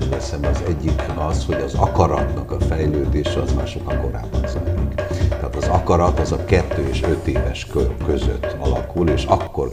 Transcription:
0.00 bombo low, djembe slap, low conga, djembe bass, shekere
0.12 cowbell, djembe slap, high conga
0.23 djembe slap
0.35 high conga
0.44 bombo rim, bombo low, cowbell, djembe slap, djembe tone, low conga, djembe bass, shekere
0.55 djembe slap, high conga, shekere
0.67 djembe slap
0.78 djembe tone
0.87 bombo low, cowbell, djembe slap, low conga, djembe bass, shekere
0.99 bombo rim, djembe slap
1.09 djembe slap, high conga
1.20 cowbell, high conga, djembe tone
1.31 bombo low, djembe slap, high conga, low conga, djembe bass, shekere
1.42 shekere
1.52 bombo rim, cowbell, high conga, djembe tone
1.63 bombo rim, high conga
1.74 bombo low, djembe slap, low conga, djembe bass, shekere
1.86 cowbell, djembe slap, high conga, djembe tone
1.96 djembe tone
2.07 high conga, djembe tone
2.17 bombo rim, bombo low, cowbell, djembe slap, djembe tone, low conga, djembe bass, shekere
2.28 high conga, djembe tone, shekere
2.51 djembe tone
2.61 bombo low, cowbell, djembe tone, low conga, djembe bass, shekere
2.73 djembe slap, djembe tone
2.82 djembe slap, high conga, djembe tone
2.94 cowbell, high conga, djembe tone
3.04 bombo low, djembe slap, high conga, low conga, djembe bass, shekere
3.15 djembe tone, shekere
3.26 bombo rim, cowbell, djembe tone, high conga
3.37 bombo rim, djembe tone, high conga
3.47 bombo low, djembe tone, high conga, low conga, djembe bass, shekere
3.58 bombo rim, cowbell, djembe slap, djembe tone
3.70 djembe slap
3.81 djembe tone
3.90 bombo rim, bombo low, cowbell, djembe slap, high conga, djembe tone, low conga, djembe bass
4.02 djembe slap, high conga
4.23 bombo rim, djembe tone, shekere
4.33 bombo low, cowbell, high conga, djembe bass, low conga, shekere
4.44 bombo rim, djembe slap
4.55 bombo rim, high conga, djembe tone
4.66 bombo rim, cowbell, djembe tone, djembe bass
4.76 bombo rim, bombo low, djembe slap, low conga, djembe bass
4.87 bombo rim, djembe slap
4.98 bombo rim, cowbell, djembe slap, djembe tone
5.09 bombo rim, high conga, djembe tone, shekere
5.20 bombo low, djembe slap, djembe bass, low conga, shekere
5.31 cowbell, djembe slap, djembe tone, high conga
5.54 djembe slap, high conga
5.63 bombo rim, bombo low, cowbell, djembe slap, djembe tone, low conga, djembe bass, shekere
5.74 djembe slap, high conga, shekere
5.85 djembe tone
5.96 djembe tone
6.06 bombo low, cowbell, low conga, djembe bass, shekere
6.17 bombo rim, djembe slap
6.28 high conga, djembe tone
6.39 cowbell, high conga, djembe tone
6.49 bombo low, djembe slap, high conga, low conga, djembe bass, shekere
6.60 djembe slap, shekere
6.71 bombo rim, cowbell, high conga, djembe tone
6.82 bombo rim, high conga, djembe tone
6.92 bombo low, djembe slap, low conga, djembe bass, shekere
7.03 cowbell, djembe slap, high conga, djembe tone
7.15 djembe tone
7.25 high conga, djembe tone
7.35 bombo rim, bombo low, cowbell, djembe slap, djembe tone, low conga, djembe bass, shekere
7.46 high conga, shekere
7.69 djembe tone
7.78 bombo low, cowbell, low conga, djembe bass, shekere
7.90 djembe slap
8.00 djembe slap, high conga, djembe tone
8.11 cowbell, high conga, djembe tone
8.21 bombo low, djembe slap, high conga, low conga, djembe bass, shekere
8.33 shekere
8.43 bombo rim, cowbell, djembe tone, high conga
8.55 bombo rim, high conga
8.65 bombo low, djembe slap, low conga, djembe bass, shekere
8.76 cowbell, djembe slap, djembe tone, high conga
8.97 djembe tone, high conga
9.08 bombo rim, bombo low, cowbell, djembe slap, djembe tone, low conga, djembe bass, shekere
9.19 djembe tone, high conga, shekere
9.30 djembe tone
9.40 djembe slap, djembe tone

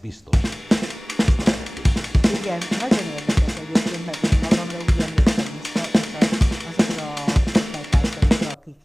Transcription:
0.33 kick, ride
0.44 snare
0.52 ride
0.71 snare, ride
0.82 snare
0.90 ride
1.10 ride
1.19 snare
1.28 kick, ride
1.39 snare
1.46 snare, ride
1.66 ride
1.77 ride
1.85 kick, ride
1.96 snare
2.04 ride
2.15 kick
2.24 snare, ride
2.34 snare
2.43 ride
2.61 ride
2.71 snare
2.80 ride
2.91 snare
2.99 ride
3.18 ride
3.29 snare
3.37 kick, ride
3.48 snare
3.57 ride
3.75 snare, ride
3.86 snare
3.94 ride
4.13 ride
4.23 snare
4.32 kick, ride
4.42 snare
4.51 snare, ride
4.70 ride
4.80 ride
4.88 kick, ride
4.99 snare
5.08 ride
5.18 kick
5.27 snare, ride
5.38 snare
5.46 ride
5.65 ride
5.76 snare
5.84 ride
5.95 snare
6.03 ride
6.21 snare, ride
6.32 snare
6.41 kick, ride
6.51 snare
6.60 ride
6.79 snare, ride
6.89 snare
6.98 ride
7.17 ride
7.28 snare
7.36 kick, ride
7.47 snare
7.55 snare, ride
7.74 ride
7.84 ride
7.92 kick, ride
8.04 snare
8.12 ride
8.22 kick
8.31 snare, ride
8.41 snare
8.50 ride

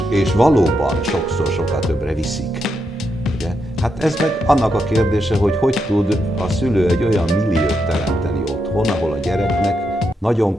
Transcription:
Already playing: G#1 G#3 A#3 F4 F#4 C#5 D#5
0.14 snare
0.27 A#4, kick, closed hi-hat
0.53 B4
0.66 A#4, kick, closed hi-hat
0.89 kick, closed hi-hat
0.94 snare
1.05 G#4, finger snap, snare, closed hi-hat
1.31 F#1 A#4
1.46 F#1, closed hi-hat
1.61 C#5
1.68 C5, closed hi-hat
1.83 G#1, kick, closed hi-hat
2.23 C3 G3 A#3, closed hi-hat
2.61 snare, closed hi-hat
2.65 finger snap
2.87 muted fingered electric bass stroke
3.00 A#1, closed hi-hat
3.26 kick, snare
3.40 closed hi-hat
3.78 kick, closed hi-hat
4.01 closed hi-hat
4.06 snare
4.13 C#5, closed hi-hat
4.20 D5, finger snap, snare
4.41 G#1, kick
4.57 G1, closed hi-hat
4.71 A#4
4.80 closed hi-hat
4.95 F1 C5, kick, closed hi-hat
5.34 kick, closed hi-hat
5.49 D5
5.73 snare, closed hi-hat
5.77 finger snap
5.98 muted fingered electric bass stroke
6.12 G1 E3 G3 A3, kick, closed hi-hat
6.38 snare
6.51 kick, closed hi-hat
6.90 C5, kick, closed hi-hat
7.13 kick, closed hi-hat
7.17 snare
7.29 D5, closed hi-hat
7.54 F1 E5, snare
7.69 E1, snare, closed hi-hat
7.91 snare, closed hi-hat
8.06 F#1 G#3 C#4 F4 F#4 A#4, kick, closed hi-hat
8.47 C#5, closed hi-hat
8.71 G#1
8.85 snare, closed hi-hat
8.89 finger snap
9.24 A#1 F5, closed hi-hat
9.47 G#3 C#4 F#4 G#4 B4, kick, snare
9.57 C#5
9.64 closed hi-hat
9.88 muted fingered electric bass stroke
10.02 G#1 F#5, kick, closed hi-hat

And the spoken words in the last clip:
és valóban sokszor sokkal többre viszik. Ugye? Hát ez meg annak a kérdése, hogy hogy tud a szülő egy olyan milliót teremteni otthon, ahol a gyereknek nagyon